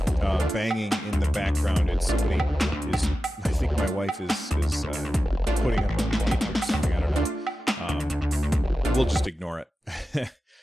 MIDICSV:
0, 0, Header, 1, 5, 480
1, 0, Start_track
1, 0, Key_signature, -1, "minor"
1, 0, Tempo, 422535
1, 81, Time_signature, 4, 2, 24, 8
1, 10535, End_track
2, 0, Start_track
2, 0, Title_t, "Synth stab"
2, 0, Program_c, 0, 62
2, 0, Note_on_c, 0, 57, 88
2, 0, Note_on_c, 0, 62, 80
2, 0, Note_on_c, 0, 65, 99
2, 420, Note_off_c, 0, 57, 0
2, 420, Note_off_c, 0, 62, 0
2, 420, Note_off_c, 0, 65, 0
2, 451, Note_on_c, 0, 57, 85
2, 451, Note_on_c, 0, 62, 80
2, 451, Note_on_c, 0, 65, 97
2, 2340, Note_off_c, 0, 57, 0
2, 2340, Note_off_c, 0, 62, 0
2, 2340, Note_off_c, 0, 65, 0
2, 2371, Note_on_c, 0, 57, 88
2, 2371, Note_on_c, 0, 62, 81
2, 2372, Note_on_c, 0, 65, 96
2, 4260, Note_off_c, 0, 57, 0
2, 4260, Note_off_c, 0, 62, 0
2, 4260, Note_off_c, 0, 65, 0
2, 4291, Note_on_c, 0, 57, 86
2, 4291, Note_on_c, 0, 62, 80
2, 4291, Note_on_c, 0, 65, 94
2, 6180, Note_off_c, 0, 57, 0
2, 6180, Note_off_c, 0, 62, 0
2, 6180, Note_off_c, 0, 65, 0
2, 6211, Note_on_c, 0, 57, 87
2, 6211, Note_on_c, 0, 65, 96
2, 6212, Note_on_c, 0, 62, 81
2, 8100, Note_off_c, 0, 57, 0
2, 8100, Note_off_c, 0, 62, 0
2, 8100, Note_off_c, 0, 65, 0
2, 8132, Note_on_c, 0, 57, 86
2, 8132, Note_on_c, 0, 62, 79
2, 8132, Note_on_c, 0, 65, 94
2, 10020, Note_off_c, 0, 57, 0
2, 10020, Note_off_c, 0, 62, 0
2, 10020, Note_off_c, 0, 65, 0
2, 10052, Note_on_c, 0, 57, 88
2, 10052, Note_on_c, 0, 62, 80
2, 10052, Note_on_c, 0, 65, 94
2, 10535, Note_off_c, 0, 57, 0
2, 10535, Note_off_c, 0, 62, 0
2, 10535, Note_off_c, 0, 65, 0
2, 10535, End_track
3, 0, Start_track
3, 0, Title_t, "Wobble bass"
3, 0, Program_c, 1, 39
3, 1281, Note_on_c, 1, 38, 97
3, 1503, Note_off_c, 1, 38, 0
3, 1521, Note_on_c, 1, 38, 100
3, 1631, Note_off_c, 1, 38, 0
3, 1651, Note_on_c, 1, 38, 98
3, 2110, Note_off_c, 1, 38, 0
3, 3092, Note_on_c, 1, 38, 97
3, 3311, Note_off_c, 1, 38, 0
3, 3331, Note_on_c, 1, 38, 101
3, 3550, Note_off_c, 1, 38, 0
3, 5121, Note_on_c, 1, 38, 98
3, 5343, Note_off_c, 1, 38, 0
3, 5361, Note_on_c, 1, 38, 100
3, 5471, Note_off_c, 1, 38, 0
3, 5491, Note_on_c, 1, 38, 100
3, 5950, Note_off_c, 1, 38, 0
3, 6691, Note_on_c, 1, 33, 97
3, 7023, Note_off_c, 1, 33, 0
3, 7652, Note_on_c, 1, 38, 101
3, 7744, Note_off_c, 1, 38, 0
3, 8961, Note_on_c, 1, 38, 98
3, 9183, Note_off_c, 1, 38, 0
3, 9201, Note_on_c, 1, 38, 102
3, 9311, Note_off_c, 1, 38, 0
3, 9331, Note_on_c, 1, 38, 99
3, 9791, Note_off_c, 1, 38, 0
3, 10535, End_track
4, 0, Start_track
4, 0, Title_t, "Wobble bass"
4, 0, Program_c, 2, 39
4, 80, Note_on_c, 2, 38, 98
4, 543, Note_off_c, 2, 38, 0
4, 2131, Note_on_c, 2, 29, 100
4, 2350, Note_off_c, 2, 29, 0
4, 2371, Note_on_c, 2, 33, 102
4, 2590, Note_off_c, 2, 33, 0
4, 2611, Note_on_c, 2, 38, 99
4, 3070, Note_off_c, 2, 38, 0
4, 3920, Note_on_c, 2, 38, 98
4, 4383, Note_off_c, 2, 38, 0
4, 5971, Note_on_c, 2, 29, 95
4, 6190, Note_off_c, 2, 29, 0
4, 6210, Note_on_c, 2, 33, 104
4, 6430, Note_off_c, 2, 33, 0
4, 6451, Note_on_c, 2, 29, 99
4, 6670, Note_off_c, 2, 29, 0
4, 7040, Note_on_c, 2, 33, 100
4, 7390, Note_off_c, 2, 33, 0
4, 7762, Note_on_c, 2, 38, 98
4, 8224, Note_off_c, 2, 38, 0
4, 9811, Note_on_c, 2, 29, 98
4, 10030, Note_off_c, 2, 29, 0
4, 10051, Note_on_c, 2, 33, 99
4, 10270, Note_off_c, 2, 33, 0
4, 10291, Note_on_c, 2, 38, 100
4, 10535, Note_off_c, 2, 38, 0
4, 10535, End_track
5, 0, Start_track
5, 0, Title_t, "Drums"
5, 80, Note_on_c, 9, 36, 121
5, 81, Note_on_c, 9, 42, 78
5, 194, Note_off_c, 9, 36, 0
5, 195, Note_off_c, 9, 42, 0
5, 452, Note_on_c, 9, 42, 51
5, 562, Note_off_c, 9, 42, 0
5, 562, Note_on_c, 9, 42, 78
5, 676, Note_off_c, 9, 42, 0
5, 801, Note_on_c, 9, 77, 86
5, 915, Note_off_c, 9, 77, 0
5, 1042, Note_on_c, 9, 38, 123
5, 1042, Note_on_c, 9, 39, 89
5, 1042, Note_on_c, 9, 42, 81
5, 1042, Note_on_c, 9, 77, 85
5, 1155, Note_off_c, 9, 38, 0
5, 1155, Note_off_c, 9, 39, 0
5, 1155, Note_off_c, 9, 42, 0
5, 1155, Note_off_c, 9, 77, 0
5, 1282, Note_on_c, 9, 42, 49
5, 1396, Note_off_c, 9, 42, 0
5, 1412, Note_on_c, 9, 42, 51
5, 1522, Note_off_c, 9, 42, 0
5, 1522, Note_on_c, 9, 42, 79
5, 1635, Note_off_c, 9, 42, 0
5, 1761, Note_on_c, 9, 46, 93
5, 1875, Note_off_c, 9, 46, 0
5, 2001, Note_on_c, 9, 36, 117
5, 2002, Note_on_c, 9, 42, 82
5, 2115, Note_off_c, 9, 36, 0
5, 2115, Note_off_c, 9, 42, 0
5, 2372, Note_on_c, 9, 42, 52
5, 2481, Note_off_c, 9, 42, 0
5, 2481, Note_on_c, 9, 42, 81
5, 2595, Note_off_c, 9, 42, 0
5, 2721, Note_on_c, 9, 36, 60
5, 2722, Note_on_c, 9, 77, 87
5, 2834, Note_off_c, 9, 36, 0
5, 2835, Note_off_c, 9, 77, 0
5, 2962, Note_on_c, 9, 38, 117
5, 2962, Note_on_c, 9, 39, 88
5, 2962, Note_on_c, 9, 42, 83
5, 3075, Note_off_c, 9, 38, 0
5, 3075, Note_off_c, 9, 39, 0
5, 3075, Note_off_c, 9, 42, 0
5, 3202, Note_on_c, 9, 42, 50
5, 3315, Note_off_c, 9, 42, 0
5, 3331, Note_on_c, 9, 36, 107
5, 3332, Note_on_c, 9, 42, 55
5, 3332, Note_on_c, 9, 77, 86
5, 3442, Note_off_c, 9, 42, 0
5, 3442, Note_on_c, 9, 38, 60
5, 3442, Note_on_c, 9, 42, 80
5, 3445, Note_off_c, 9, 36, 0
5, 3445, Note_off_c, 9, 77, 0
5, 3556, Note_off_c, 9, 38, 0
5, 3556, Note_off_c, 9, 42, 0
5, 3681, Note_on_c, 9, 46, 100
5, 3681, Note_on_c, 9, 77, 86
5, 3795, Note_off_c, 9, 46, 0
5, 3795, Note_off_c, 9, 77, 0
5, 3921, Note_on_c, 9, 36, 114
5, 3922, Note_on_c, 9, 42, 83
5, 4034, Note_off_c, 9, 36, 0
5, 4035, Note_off_c, 9, 42, 0
5, 4292, Note_on_c, 9, 42, 56
5, 4402, Note_off_c, 9, 42, 0
5, 4402, Note_on_c, 9, 42, 86
5, 4515, Note_off_c, 9, 42, 0
5, 4641, Note_on_c, 9, 77, 84
5, 4755, Note_off_c, 9, 77, 0
5, 4882, Note_on_c, 9, 38, 116
5, 4882, Note_on_c, 9, 39, 90
5, 4882, Note_on_c, 9, 42, 85
5, 4882, Note_on_c, 9, 77, 85
5, 4995, Note_off_c, 9, 38, 0
5, 4995, Note_off_c, 9, 39, 0
5, 4995, Note_off_c, 9, 42, 0
5, 4995, Note_off_c, 9, 77, 0
5, 5121, Note_on_c, 9, 42, 54
5, 5234, Note_off_c, 9, 42, 0
5, 5252, Note_on_c, 9, 42, 56
5, 5362, Note_off_c, 9, 42, 0
5, 5362, Note_on_c, 9, 42, 81
5, 5475, Note_off_c, 9, 42, 0
5, 5602, Note_on_c, 9, 46, 103
5, 5715, Note_off_c, 9, 46, 0
5, 5841, Note_on_c, 9, 36, 117
5, 5842, Note_on_c, 9, 42, 86
5, 5955, Note_off_c, 9, 36, 0
5, 5955, Note_off_c, 9, 42, 0
5, 6211, Note_on_c, 9, 42, 58
5, 6321, Note_off_c, 9, 42, 0
5, 6321, Note_on_c, 9, 42, 85
5, 6434, Note_off_c, 9, 42, 0
5, 6561, Note_on_c, 9, 36, 62
5, 6562, Note_on_c, 9, 77, 79
5, 6675, Note_off_c, 9, 36, 0
5, 6675, Note_off_c, 9, 77, 0
5, 6800, Note_on_c, 9, 38, 70
5, 6800, Note_on_c, 9, 42, 84
5, 6914, Note_off_c, 9, 38, 0
5, 6914, Note_off_c, 9, 42, 0
5, 6961, Note_on_c, 9, 38, 77
5, 7041, Note_on_c, 9, 42, 55
5, 7075, Note_off_c, 9, 38, 0
5, 7121, Note_on_c, 9, 38, 80
5, 7155, Note_off_c, 9, 42, 0
5, 7171, Note_on_c, 9, 42, 58
5, 7171, Note_on_c, 9, 77, 77
5, 7172, Note_on_c, 9, 36, 107
5, 7234, Note_off_c, 9, 38, 0
5, 7281, Note_off_c, 9, 42, 0
5, 7281, Note_on_c, 9, 38, 91
5, 7281, Note_on_c, 9, 42, 83
5, 7285, Note_off_c, 9, 77, 0
5, 7286, Note_off_c, 9, 36, 0
5, 7394, Note_off_c, 9, 38, 0
5, 7394, Note_off_c, 9, 42, 0
5, 7440, Note_on_c, 9, 38, 96
5, 7521, Note_on_c, 9, 46, 101
5, 7521, Note_on_c, 9, 77, 80
5, 7554, Note_off_c, 9, 38, 0
5, 7601, Note_on_c, 9, 38, 103
5, 7634, Note_off_c, 9, 46, 0
5, 7634, Note_off_c, 9, 77, 0
5, 7651, Note_on_c, 9, 77, 64
5, 7714, Note_off_c, 9, 38, 0
5, 7760, Note_on_c, 9, 42, 85
5, 7762, Note_on_c, 9, 36, 122
5, 7765, Note_off_c, 9, 77, 0
5, 7874, Note_off_c, 9, 42, 0
5, 7875, Note_off_c, 9, 36, 0
5, 8131, Note_on_c, 9, 42, 55
5, 8240, Note_off_c, 9, 42, 0
5, 8240, Note_on_c, 9, 42, 86
5, 8354, Note_off_c, 9, 42, 0
5, 8481, Note_on_c, 9, 77, 78
5, 8594, Note_off_c, 9, 77, 0
5, 8721, Note_on_c, 9, 38, 123
5, 8721, Note_on_c, 9, 39, 96
5, 8721, Note_on_c, 9, 42, 85
5, 8721, Note_on_c, 9, 77, 78
5, 8835, Note_off_c, 9, 38, 0
5, 8835, Note_off_c, 9, 39, 0
5, 8835, Note_off_c, 9, 42, 0
5, 8835, Note_off_c, 9, 77, 0
5, 8961, Note_on_c, 9, 42, 55
5, 9074, Note_off_c, 9, 42, 0
5, 9091, Note_on_c, 9, 42, 55
5, 9201, Note_off_c, 9, 42, 0
5, 9201, Note_on_c, 9, 42, 83
5, 9314, Note_off_c, 9, 42, 0
5, 9441, Note_on_c, 9, 46, 96
5, 9554, Note_off_c, 9, 46, 0
5, 9681, Note_on_c, 9, 36, 124
5, 9681, Note_on_c, 9, 42, 82
5, 9795, Note_off_c, 9, 36, 0
5, 9795, Note_off_c, 9, 42, 0
5, 10052, Note_on_c, 9, 42, 53
5, 10161, Note_off_c, 9, 42, 0
5, 10161, Note_on_c, 9, 42, 84
5, 10274, Note_off_c, 9, 42, 0
5, 10401, Note_on_c, 9, 36, 65
5, 10401, Note_on_c, 9, 77, 79
5, 10514, Note_off_c, 9, 77, 0
5, 10515, Note_off_c, 9, 36, 0
5, 10535, End_track
0, 0, End_of_file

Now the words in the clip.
uh, banging in the background, it's somebody is I think my wife is is uh, putting up a painting or something. I don't know. Um, we'll just ignore it.